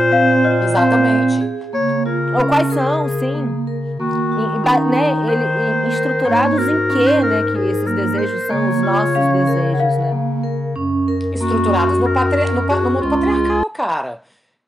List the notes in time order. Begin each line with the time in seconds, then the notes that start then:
Already playing: A#2 C5
0.12 C4 F5
0.44 F4 D#5
0.76 C4 C5 F5
1.41 G#4
1.73 C#3 A#3 C#5
2.06 F4 A#4
2.38 C#4
2.70 G#4 A#4
3.04 G#4
3.34 A#3
3.67 A#4
3.99 D#3 A#3 F#4
4.32 F#4
4.64 C#4 D#4
4.96 A#4
5.29 C5
5.61 A#3
5.93 A#4
6.25 G#2 A#3 C#5
6.58 F#4 A#4
6.90 C#4
7.07 C5
7.22 A#4
7.55 G#4
7.87 A#3 A#4
8.18 A#4 C5
8.50 C#3 A#3 C#5
8.83 F4
9.15 C#4 F5
9.47 A#4
9.74 F#5
9.80 F5
10.12 A#3
10.44 A#4
10.76 F#2 C#4
11.08 A#4
11.41 A#3 F#4
11.73 F#4
12.06 A#4
12.37 C#4
12.70 F#4 G#4
13.01 C#2 C#4 F4
13.34 G#4